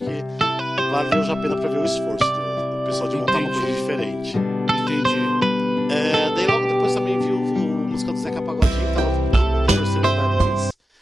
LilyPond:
<<
  \new Staff \with { instrumentName = "Five-string banjo" } { \time 6/8 \key c \lydian \tempo 4. = 56 r2. | r2. | r2. | r2. |
e''8 g''8 e''4 e''8 c'''8 | }
  \new Staff \with { instrumentName = "Clean electric guitar" } { \time 6/8 \key c \lydian r8 a'16 b'16 c''8 e''4. | d''4. c''4 r8 | r8 a'16 b'16 c''8 b'4 a'8 | g'2~ g'8 r8 |
r4 a'8 b'8 c''4 | }
  \new Staff \with { instrumentName = "Steel-string acoustic guitar" } { \time 6/8 \key c \lydian r2. | r2. | r2. | r2. |
<c g c' e' g' c''>8 <c' e' g' c''>8 <c' e' g' c''>8 <c g c' e' g'>8 <c' e' g' c''>8 <c' e' g' c''>8 | }
  \new Staff \with { instrumentName = "Steel-string acoustic guitar" } { \time 6/8 \key c \lydian << { g8 e'8 g'8 g8 g'8 e'8 | r8 e'8 g'8 g8 g'8 e'8 | <d g b d'>4 d'8 g8 d'8 b8~ | b8 b8 d'8 g8 d'8 b8 |
<e g e' g'>8 e'8 g'8 g8 g'8 e'8 | } \\ { c2. | c2. | b,2. | b,2. |
c2. | } >> }
  \new Staff \with { instrumentName = "Upright bass" } { \clef bass \time 6/8 \key c \lydian r2. | r2. | r2. | r2. |
c,4 c,8 g,4 g,8 | }
  \new DrumStaff \with { instrumentName = "Drums" } \drummode { \time 6/8 r4. r4. | r4. r4. | r4. r4. | r4. r4. |
<cymc bd>8 hh8 <hh bd>8 <hh sn>8 hh8 hh8 | }
>>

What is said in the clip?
que valeu já a pena pra ver o esforço do, do pessoal de montar Entendi. uma coisa diferente. Entendi. É, daí logo depois também viu o, o música do Zeca Pagodinho, que tava todo mundo torcendo o nariz.